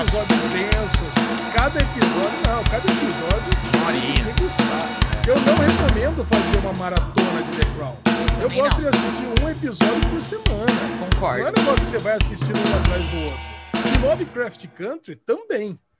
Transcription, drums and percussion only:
0.08 kick, crash
0.29 snare, crash
0.51 crash
0.72 kick, crash
0.94 kick, crash
1.16 snare, crash
1.38 crash
1.58 kick, crash
1.80 kick, crash
2.01 snare, crash
2.13 snare
2.23 crash
2.44 kick, crash
2.66 kick, crash
2.87 snare, crash
3.10 crash
3.31 kick, crash
3.52 kick, crash
3.64 snare
3.73 snare, crash
3.86 snare
3.95 crash
4.16 kick, crash
4.38 kick, crash
4.58 snare, crash
4.80 crash
5.02 kick
5.13 kick
5.24 kick
5.36 snare
5.46 snare
5.57 mid tom
5.68 snare
5.79 floor tom
5.89 kick, open hi-hat
6.32 snare, open hi-hat
6.54 kick
6.75 open hi-hat
6.97 kick
7.17 snare, open hi-hat
7.51 snare
7.61 kick, open hi-hat
8.05 snare, open hi-hat
8.28 kick
8.50 open hi-hat
8.71 kick
8.92 snare, open hi-hat
9.36 kick, open hi-hat
9.80 snare, open hi-hat
10.03 kick
10.24 open hi-hat
10.46 kick
10.67 snare, open hi-hat
11.11 kick, open hi-hat
11.56 snare, open hi-hat
11.77 kick
11.99 open hi-hat
12.21 kick
12.42 high tom
12.54 snare
12.64 snare
12.73 floor tom
12.84 kick, crash
13.74 snare
13.85 snare
13.95 kick

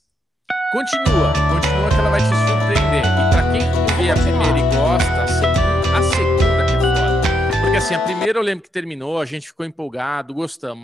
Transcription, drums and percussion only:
1.06 kick, closed hi-hat
1.35 closed hi-hat
1.63 finger snap, closed hi-hat
1.91 kick, closed hi-hat
2.19 closed hi-hat
2.47 closed hi-hat
2.75 finger snap, kick, closed hi-hat
3.04 closed hi-hat
3.32 kick, closed hi-hat
3.60 closed hi-hat
3.88 finger snap, closed hi-hat
4.16 kick, closed hi-hat
4.44 closed hi-hat
4.72 closed hi-hat
5.00 finger snap, kick, closed hi-hat
5.28 closed hi-hat
5.56 kick, closed hi-hat
5.84 closed hi-hat
6.12 finger snap, closed hi-hat
6.40 kick, closed hi-hat
6.68 closed hi-hat
6.96 closed hi-hat
7.24 finger snap, kick, closed hi-hat
7.53 closed hi-hat

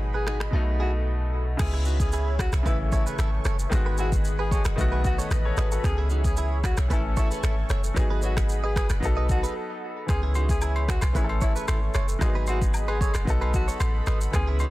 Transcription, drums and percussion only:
0.27 finger snap, cross-stick
0.40 finger snap, cross-stick
1.59 finger snap, kick, cross-stick, crash, shaker
1.85 shaker
2.00 kick, shaker
2.12 shaker
2.39 finger snap, kick, cross-stick, shaker
2.52 finger snap, cross-stick, shaker
2.66 kick, shaker
2.92 kick, shaker
3.07 shaker
3.19 finger snap, cross-stick, shaker
3.45 finger snap, cross-stick, shaker
3.59 shaker
3.72 finger snap, kick, cross-stick, shaker
3.98 shaker
4.12 kick, shaker
4.25 shaker
4.51 kick, shaker
4.65 finger snap, cross-stick, shaker
4.78 kick, shaker
5.04 kick, shaker
5.19 shaker
5.31 finger snap, cross-stick, shaker
5.57 finger snap, cross-stick, shaker
5.72 shaker
5.84 finger snap, kick, cross-stick, shaker
6.10 shaker
6.24 kick, shaker
6.37 shaker
6.64 finger snap, kick, cross-stick, shaker
6.77 finger snap, cross-stick, shaker
6.90 kick, shaker
7.17 kick, shaker
7.31 shaker
7.43 finger snap, cross-stick, shaker
7.69 finger snap, cross-stick, shaker
7.84 shaker
7.96 finger snap, kick, cross-stick, shaker
8.22 shaker
8.37 finger snap, kick, cross-stick, shaker
8.49 shaker
8.76 finger snap, kick, cross-stick, shaker
8.89 finger snap, cross-stick, shaker
9.03 kick, shaker
9.29 kick, shaker
9.44 shaker
10.09 finger snap, kick, cross-stick, high agogo, shaker
10.35 high agogo, shaker
10.49 kick, shaker
10.61 low woodblock, shaker
10.76 high agogo
10.88 finger snap, kick, cross-stick, shaker
11.01 finger snap, cross-stick, high agogo, shaker
11.15 kick, shaker
11.29 high agogo
11.41 kick, shaker
11.56 shaker
11.68 finger snap, cross-stick, high agogo, shaker
11.94 finger snap, cross-stick, high agogo, shaker
12.08 shaker
12.21 finger snap, kick, cross-stick, high agogo, shaker
12.47 high agogo, shaker
12.62 kick, shaker
12.74 low woodblock, shaker
12.88 high agogo
13.01 kick, shaker
13.14 finger snap, cross-stick, high agogo, shaker
13.27 kick, shaker
13.42 high agogo
13.54 kick, shaker
13.68 shaker
13.80 finger snap, cross-stick, high agogo, shaker
14.06 finger snap, cross-stick, high agogo, shaker
14.21 shaker
14.33 finger snap, kick, cross-stick, high agogo, shaker
14.59 high agogo, shaker

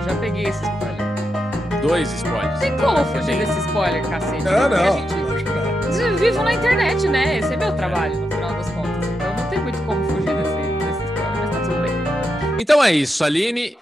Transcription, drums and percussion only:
0.09 high bongo, low bongo, high conga, maracas
0.27 high conga, maracas
0.45 high bongo, high conga, claves, maracas
0.63 high bongo, high conga, maracas
0.81 high bongo, high conga, maracas
0.99 high bongo, high conga, claves, maracas
1.17 high bongo, high conga, maracas
1.35 high conga, maracas
1.53 high bongo, low bongo, high conga, maracas
1.70 high bongo, high conga, claves, maracas
1.88 high bongo, high conga, maracas
2.07 high conga, maracas
2.24 high bongo, high conga, claves, maracas
2.43 maracas
2.61 high bongo, high conga, low conga, claves, maracas
2.78 high conga, low conga, maracas
2.96 high bongo, low bongo, high conga, maracas
3.14 high conga, maracas
3.32 high bongo, high conga, claves, maracas
3.45 high bongo
3.50 high conga, maracas
3.56 high bongo
3.68 high bongo, maracas
3.85 low conga, claves, maracas
3.92 low bongo
4.03 low bongo, low conga, maracas
4.21 low conga, maracas
4.27 low bongo
4.39 low bongo, maracas
4.51 low bongo
4.57 low conga, claves, maracas
4.63 low bongo
4.75 cowbell, maracas
4.93 high conga, maracas
5.10 cowbell, high conga, claves, maracas
5.28 high conga, maracas
5.46 cowbell, high conga, low conga, claves, maracas
5.64 high conga, maracas
5.82 cowbell, high conga, maracas
6.00 high conga, maracas
6.17 cowbell, claves, maracas
6.35 high conga, maracas
6.53 cowbell, high conga, maracas
6.70 claves, maracas
6.88 cowbell, maracas
7.07 high conga, maracas
7.24 cowbell, high conga, maracas
7.42 cowbell, high conga, claves, maracas
7.59 cowbell, high conga, maracas
7.77 high conga, maracas
7.95 cowbell, high conga, claves, maracas
8.13 high conga, maracas
8.31 cowbell, high conga, low conga, claves, maracas
8.48 high conga, low conga, maracas
8.67 cowbell, high conga, maracas
8.84 high conga, maracas
9.02 cowbell, claves, maracas
9.20 high conga, maracas
9.37 cowbell, high conga, maracas
9.56 high bongo, high conga, claves, maracas
9.73 cowbell, high bongo, maracas
9.91 high conga, maracas
10.09 cowbell, low bongo, high conga, maracas
10.27 cowbell, low bongo, high conga, claves, maracas
10.44 cowbell, maracas
10.62 high conga, maracas
10.80 cowbell, high conga, claves, maracas
10.97 high conga, maracas
11.16 cowbell, high conga, low conga, claves, maracas
11.33 high conga, low conga, maracas
11.51 cowbell, high conga, maracas
11.69 high conga, maracas
11.87 cowbell, claves, maracas
12.05 high conga, maracas
12.23 cowbell, high conga, maracas
12.41 claves, maracas

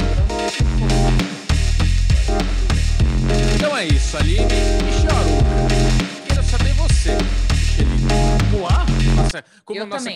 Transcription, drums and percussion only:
0.00 snare, open hi-hat
0.18 kick, open hi-hat
0.29 open hi-hat
0.39 open hi-hat
0.48 open hi-hat
0.54 open hi-hat
0.59 kick, open hi-hat
0.78 open hi-hat
0.90 open hi-hat
1.08 open hi-hat
1.19 snare, open hi-hat
1.49 open hi-hat
1.68 open hi-hat
1.80 open hi-hat
1.98 open hi-hat
2.10 kick, open hi-hat
2.28 open hi-hat
2.40 snare, open hi-hat
2.58 open hi-hat
2.70 snare, open hi-hat
2.88 open hi-hat
3.00 kick, open hi-hat
3.18 open hi-hat
3.29 open hi-hat
3.34 open hi-hat
3.39 open hi-hat
3.43 open hi-hat
3.48 open hi-hat
3.51 open hi-hat
3.54 open hi-hat
3.57 snare, open hi-hat
3.66 open hi-hat
3.70 open hi-hat
3.78 open hi-hat
3.90 kick, open hi-hat
4.08 open hi-hat
4.20 open hi-hat
4.38 open hi-hat
4.50 open hi-hat
4.68 open hi-hat
4.80 snare, open hi-hat
4.98 kick, open hi-hat
5.09 open hi-hat
5.28 open hi-hat
5.40 kick, open hi-hat
5.58 open hi-hat
5.70 open hi-hat
5.80 open hi-hat
5.88 open hi-hat
5.90 open hi-hat
6.00 snare, open hi-hat
6.18 open hi-hat
6.26 open hi-hat
6.30 open hi-hat
6.36 open hi-hat
6.48 open hi-hat
6.60 open hi-hat
6.78 open hi-hat
6.89 kick, open hi-hat
7.08 open hi-hat
7.20 snare, open hi-hat
7.38 open hi-hat
7.50 open hi-hat
7.68 open hi-hat
7.80 kick, open hi-hat
7.98 open hi-hat
8.09 open hi-hat
8.28 open hi-hat
8.40 snare, open hi-hat
8.58 open hi-hat
8.60 open hi-hat
8.66 open hi-hat
8.70 kick, open hi-hat
8.76 open hi-hat
8.79 open hi-hat
8.88 snare, open hi-hat
9.00 open hi-hat
9.18 open hi-hat

